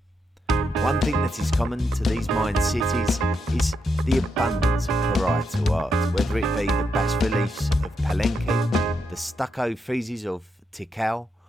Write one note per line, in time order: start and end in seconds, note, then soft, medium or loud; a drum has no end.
0.49 0.71 F1 loud
0.49 0.65 D#4 medium
0.49 0.63 G#4 loud
0.49 0.61 C5 medium
0.49 kick loud
0.49 closed hi-hat medium
0.62 muted clean electric guitar stroke soft
0.75 0.96 F1 medium
0.75 0.87 D#4 medium
0.75 0.88 G#4 medium
0.75 0.87 C5 medium
0.75 open hi-hat medium
0.88 1.00 D#4 soft
0.88 1.01 G#4 soft
0.88 1.00 C5 medium
0.88 closed hi-hat soft
1.01 muted fingered electric bass stroke soft
1.01 kick loud
1.01 snare loud
1.01 closed hi-hat soft
1.13 1.25 F2 medium
1.13 1.26 D#4 medium
1.13 1.26 G#4 medium
1.13 1.27 C5 medium
1.27 muted clean electric guitar stroke soft
1.27 open hi-hat medium
1.40 1.61 D#2 medium
1.40 muted clean electric guitar stroke soft
1.40 snare soft
1.40 closed hi-hat soft
1.53 muted clean electric guitar stroke soft
1.53 kick loud
1.53 closed hi-hat medium
1.65 muted clean electric guitar stroke soft
1.79 2.00 C2 medium
1.79 open hi-hat medium
1.92 muted clean electric guitar stroke soft
1.92 closed hi-hat soft
2.05 2.25 G#1 loud
2.05 kick loud
2.05 snare loud
2.05 closed hi-hat medium
2.17 muted clean electric guitar stroke soft
2.29 2.51 G1 medium
2.29 2.45 D#4 medium
2.29 2.43 G#4 medium
2.29 2.42 C5 medium
2.29 open hi-hat medium
2.43 muted clean electric guitar stroke medium
2.43 closed hi-hat soft
2.55 2.77 F1 medium
2.55 2.71 D#4 medium
2.55 2.69 G#4 medium
2.55 2.67 C5 medium
2.55 kick loud
2.55 closed hi-hat medium
2.68 muted clean electric guitar stroke medium
2.80 3.03 F1 medium
2.80 2.93 D#4 medium
2.80 2.93 G#4 medium
2.80 2.92 C5 medium
2.80 open hi-hat medium
2.93 3.06 D#4 soft
2.93 3.07 G#4 medium
2.93 3.06 C5 medium
2.93 closed hi-hat soft
3.07 muted clean electric guitar stroke soft
3.07 muted fingered electric bass stroke soft
3.07 kick loud
3.07 snare loud
3.07 closed hi-hat soft
3.21 3.32 F2 medium
3.21 3.32 D#4 medium
3.21 3.33 G#4 medium
3.21 3.33 C5 medium
3.33 muted clean electric guitar stroke soft
3.33 open hi-hat medium
3.46 3.68 D#2 medium
3.46 muted clean electric guitar stroke soft
3.46 snare soft
3.46 closed hi-hat soft
3.59 muted clean electric guitar stroke soft
3.59 kick loud
3.59 closed hi-hat medium
3.73 muted clean electric guitar stroke soft
3.85 4.12 D#2 medium
3.85 open hi-hat medium
3.98 muted clean electric guitar stroke soft
3.98 closed hi-hat soft
4.11 4.22 F2 loud
4.11 kick loud
4.11 snare medium
4.11 closed hi-hat medium
4.24 muted clean electric guitar stroke soft
4.36 4.48 F1 medium
4.36 4.57 D#4 medium
4.36 4.50 G#4 medium
4.36 4.49 C5 medium
4.36 open hi-hat medium
4.50 4.61 G#1 medium
4.50 muted clean electric guitar stroke soft
4.50 closed hi-hat soft
4.62 4.84 A#1 loud
4.62 4.78 D4 medium
4.62 4.76 G#4 medium
4.62 4.74 C5 medium
4.62 kick loud
4.62 closed hi-hat medium
4.76 muted clean electric guitar stroke soft
4.89 5.10 A#1 medium
4.89 5.01 D4 medium
4.89 5.01 G#4 medium
4.89 5.01 C5 medium
4.89 open hi-hat medium
5.02 5.14 D4 soft
5.02 5.14 G#4 medium
5.02 5.14 C5 medium
5.02 closed hi-hat soft
5.15 muted clean electric guitar stroke soft
5.15 muted fingered electric bass stroke soft
5.15 kick loud
5.15 snare loud
5.15 closed hi-hat medium
5.27 5.38 A#2 loud
5.27 5.40 D4 medium
5.27 5.41 G#4 medium
5.27 5.42 C5 medium
5.41 muted clean electric guitar stroke soft
5.41 open hi-hat medium
5.53 5.74 G#2 medium
5.53 muted clean electric guitar stroke soft
5.53 snare soft
5.53 closed hi-hat soft
5.66 muted clean electric guitar stroke soft
5.66 kick loud
5.66 closed hi-hat medium
5.80 muted clean electric guitar stroke soft
5.92 6.12 F2 loud
5.92 6.07 D4 medium
5.92 6.05 G#4 medium
5.92 6.04 C5 medium
5.92 open hi-hat medium
6.05 muted clean electric guitar stroke soft
6.05 closed hi-hat soft
6.18 6.38 C2 loud
6.18 kick medium
6.18 snare medium
6.18 closed hi-hat medium
6.30 muted clean electric guitar stroke soft
6.43 6.69 G#1 medium
6.43 6.58 D4 medium
6.43 6.56 G#4 medium
6.43 6.54 C5 medium
6.43 open hi-hat medium
6.56 muted clean electric guitar stroke medium
6.56 closed hi-hat soft
6.68 6.90 A#1 loud
6.68 6.84 D4 medium
6.68 6.81 G#4 medium
6.68 6.80 C5 medium
6.68 kick loud
6.68 closed hi-hat medium
6.81 muted clean electric guitar stroke soft
6.94 7.15 A#1 medium
6.94 7.06 D4 medium
6.94 7.06 G#4 medium
6.94 7.05 C5 medium
6.94 open hi-hat medium
7.06 7.18 D4 soft
7.06 7.20 G#4 soft
7.06 7.19 C5 medium
7.06 closed hi-hat soft
7.20 muted clean electric guitar stroke soft
7.20 muted fingered electric bass stroke soft
7.20 kick loud
7.20 snare loud
7.20 closed hi-hat medium
7.32 7.44 A#2 loud
7.32 7.44 D4 medium
7.32 7.44 G#4 medium
7.32 7.45 C5 medium
7.47 open hi-hat medium
7.58 7.80 D2 medium
7.58 muted clean electric guitar stroke soft
7.58 closed hi-hat soft
7.71 muted clean electric guitar stroke soft
7.71 kick loud
7.71 closed hi-hat medium
7.83 muted clean electric guitar stroke soft
7.97 8.19 D2 medium
7.97 open hi-hat medium
8.10 muted clean electric guitar stroke soft
8.10 closed hi-hat soft
8.23 kick loud
8.23 snare loud
8.23 closed hi-hat medium
8.36 8.47 A#1 medium
8.36 muted clean electric guitar stroke soft
8.48 8.70 A#2 medium
8.48 8.64 D4 medium
8.48 8.62 G#4 medium
8.48 8.61 C5 medium
8.48 open hi-hat medium
8.62 muted clean electric guitar stroke soft
8.62 closed hi-hat soft
8.74 8.99 F1 loud
8.74 8.90 D#4 medium
8.74 8.90 G#4 medium
8.74 8.91 C5 medium
8.74 snare loud
8.74 floor tom loud